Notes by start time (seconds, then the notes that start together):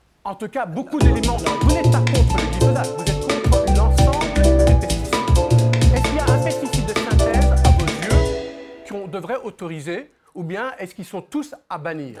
1.00 B3 C#4 E4 G#4 B4 G#5, kick, closed hi-hat, cabasa
1.16 cabasa
1.23 A1, open hi-hat, cabasa
1.38 closed hi-hat, cabasa
1.46 B5, cross-stick, cabasa
1.61 kick, closed hi-hat
1.69 D4 F4 A4 C5 A5, open hi-hat, cabasa
1.84 A#2, closed hi-hat, cabasa
1.92 C4 D4 F4 A4, closed hi-hat, cabasa
2.07 finger snap
2.15 kick, open hi-hat, cabasa
2.29 A#1 A5, closed hi-hat, cabasa
2.38 cross-stick, cabasa
2.53 closed hi-hat, cabasa
2.61 A#2 D4 F4 A4 C5 A5, open hi-hat, cabasa
2.75 cabasa
2.84 B3 D4 F#4, closed hi-hat, cabasa
2.98 A5, cabasa
3.07 G1, open hi-hat, cabasa
3.21 closed hi-hat, cabasa
3.29 finger snap, cross-stick, cabasa
3.44 kick, closed hi-hat
3.52 E4 G4 B4 D5, open hi-hat, cabasa
3.67 C2 G5, closed hi-hat, cabasa
3.75 closed hi-hat, cabasa
3.97 G1 E4 G4 B4 D5 G5, kick, open hi-hat, cabasa
4.13 finger snap, closed hi-hat, cabasa
4.21 cross-stick, cabasa
4.35 C2 D5, finger snap, closed hi-hat, cabasa
4.44 E4 G4 B4 D5, open hi-hat, cabasa
4.59 E4 G4 B4 D5, cabasa
4.67 C#4 G#4 G#5, kick, closed hi-hat, cabasa
4.81 cabasa
4.90 A1, open hi-hat, cabasa
5.05 closed hi-hat, cabasa
5.13 B5, cross-stick, cabasa
5.28 kick, closed hi-hat
5.35 D4 F4 A4 C5 A5, open hi-hat, cabasa
5.50 A#2, closed hi-hat, cabasa
5.58 C4 D4 F4 A4, closed hi-hat, cabasa
5.73 finger snap
5.81 kick, open hi-hat, cabasa
5.96 A#1 A5, closed hi-hat, cabasa
6.04 cross-stick, cabasa
6.19 closed hi-hat, cabasa
6.27 A#2 D4 F4 A4 C5 A5, open hi-hat, cabasa
6.42 cabasa
6.50 B3 F#4, closed hi-hat, cabasa
6.65 A5, cabasa
6.73 G1, open hi-hat, cabasa
6.88 closed hi-hat, cabasa
6.96 finger snap, cross-stick, cabasa
7.10 kick, closed hi-hat, cabasa
7.19 D4 E4 G4 B4 D5, open hi-hat, cabasa
7.34 C2 G5, closed hi-hat, cabasa
7.41 closed hi-hat, cabasa
7.57 cabasa
7.65 E2 G5, kick, open hi-hat, cabasa
7.79 G1, finger snap, closed hi-hat, cabasa
7.88 cross-stick, cabasa
8.02 E5, finger snap, closed hi-hat, cabasa
8.10 A1 C#4 E4 G#4 B4 E5, kick, crash, cabasa
8.25 cabasa